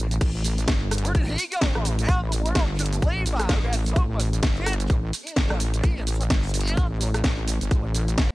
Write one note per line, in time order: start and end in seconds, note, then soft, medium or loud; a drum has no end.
0.00 0.19 A1 medium
0.11 closed hi-hat soft
0.11 shaker soft
0.21 0.66 A1 loud
0.21 kick loud
0.21 closed hi-hat medium
0.21 crash loud
0.21 shaker soft
0.44 open hi-hat loud
0.44 shaker medium
0.58 closed hi-hat medium
0.58 shaker soft
0.68 1.13 G1 medium
0.68 kick loud
0.68 snare loud
0.68 closed hi-hat medium
0.68 shaker soft
0.91 cross-stick medium
0.91 open hi-hat loud
0.91 shaker medium
0.98 closed hi-hat medium
1.05 closed hi-hat medium
1.05 shaker soft
1.15 1.37 A1 loud
1.15 kick loud
1.15 closed hi-hat medium
1.15 shaker soft
1.38 open hi-hat loud
1.38 shaker medium
1.52 closed hi-hat medium
1.52 shaker soft
1.61 1.73 G1 loud
1.61 kick loud
1.61 snare loud
1.61 closed hi-hat medium
1.61 shaker soft
1.75 2.07 A1 medium
1.75 cross-stick medium
1.85 open hi-hat loud
1.85 shaker medium
1.99 closed hi-hat medium
1.99 shaker soft
2.09 2.54 A1 loud
2.09 kick loud
2.09 closed hi-hat medium
2.09 shaker soft
2.32 open hi-hat loud
2.32 shaker medium
2.46 closed hi-hat medium
2.46 shaker soft
2.55 3.01 G1 medium
2.55 kick loud
2.55 snare loud
2.55 closed hi-hat medium
2.55 shaker soft
2.79 open hi-hat loud
2.79 shaker medium
2.86 closed hi-hat medium
2.93 closed hi-hat medium
2.93 shaker soft
3.02 3.24 A1 loud
3.02 kick loud
3.02 closed hi-hat medium
3.02 shaker soft
3.26 3.48 A1 loud
3.26 open hi-hat loud
3.26 shaker medium
3.39 cross-stick medium
3.39 closed hi-hat medium
3.39 shaker soft
3.49 3.61 G1 loud
3.49 kick loud
3.49 snare loud
3.49 closed hi-hat medium
3.49 shaker soft
3.63 3.94 A1 medium
3.73 open hi-hat loud
3.73 shaker medium
3.86 closed hi-hat medium
3.86 shaker soft
3.96 4.41 A1 loud
3.96 kick loud
3.96 closed hi-hat medium
3.96 shaker soft
4.20 open hi-hat loud
4.20 shaker medium
4.33 closed hi-hat medium
4.33 shaker soft
4.43 4.88 G1 medium
4.43 kick loud
4.43 snare loud
4.43 closed hi-hat medium
4.43 shaker soft
4.66 cross-stick medium
4.66 open hi-hat loud
4.66 shaker medium
4.73 closed hi-hat medium
4.80 closed hi-hat medium
4.80 shaker soft
4.90 5.12 A1 loud
4.90 kick loud
4.90 closed hi-hat medium
4.90 shaker soft
5.13 open hi-hat loud
5.13 shaker medium
5.27 closed hi-hat medium
5.27 shaker soft
5.36 5.48 G1 loud
5.36 kick loud
5.36 snare loud
5.36 closed hi-hat medium
5.36 shaker soft
5.50 5.82 A1 loud
5.50 cross-stick medium
5.60 open hi-hat loud
5.60 shaker medium
5.74 closed hi-hat medium
5.74 shaker soft
5.84 6.29 A1 loud
5.84 kick loud
5.84 closed hi-hat medium
5.84 shaker soft
6.07 open hi-hat loud
6.07 shaker medium
6.21 closed hi-hat soft
6.21 shaker soft
6.30 6.76 G1 loud
6.30 kick loud
6.30 snare loud
6.30 closed hi-hat medium
6.30 shaker soft
6.54 open hi-hat loud
6.54 shaker medium
6.61 closed hi-hat medium
6.68 closed hi-hat soft
6.68 shaker soft
6.77 7.23 A1 loud
6.77 kick loud
6.77 closed hi-hat medium
6.77 shaker soft
7.01 open hi-hat loud
7.01 shaker medium
7.14 cross-stick medium
7.14 closed hi-hat medium
7.14 shaker soft
7.24 7.59 A1 loud
7.24 kick loud
7.24 snare loud
7.24 closed hi-hat medium
7.24 shaker soft
7.48 open hi-hat loud
7.48 shaker medium
7.61 7.70 G1 loud
7.61 closed hi-hat medium
7.61 shaker soft
7.71 8.16 A1 loud
7.71 kick loud
7.71 closed hi-hat medium
7.71 shaker soft
7.95 open hi-hat loud
7.95 shaker medium
8.08 closed hi-hat medium
8.08 shaker soft
8.18 8.31 G1 loud
8.18 kick loud
8.18 snare loud
8.18 closed hi-hat medium
8.18 shaker soft